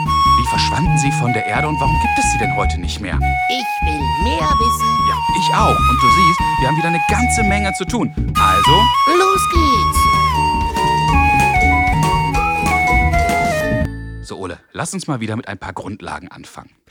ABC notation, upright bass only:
X:1
M:7/4
L:1/16
Q:1/4=152
K:Ebm
V:1 name="Upright bass" clef=bass
E,,2 D,,2 z E,,2 z E,2 E,2 z3 E,,3 B,,, E,,2 z B,,,2 D,,2 E,,2 | E,,3 D,,2 z4 z E,, z E,, z E,,2 E,, E,, E,,4 E,,2 z E,3 | E,,2 D,,2 z E,,2 z E,2 E,2 z3 E,,3 B,,, E,,2 z2 E,2 z B,,, E,, | E,,3 D,,2 z4 z E,, z E,, z E,,2 E,, E,, E,,4 E,,2 z E,3 |
E,,2 D,,2 z E,,2 z E,2 E,2 z3 E,,3 B,,, E,,2 z2 E,2 z B,,, E,, |]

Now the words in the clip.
wie verschwanden sie von der Erde und warum gibt es sie denn heute nicht mehr? Ich will mehr wissen. Ja, ich auch. Und du siehst, wir haben wieder eine ganze Menge zu tun. Also, Los geht's. so Ole, lass uns mal wieder mit ein paar Grundlagen anfangen.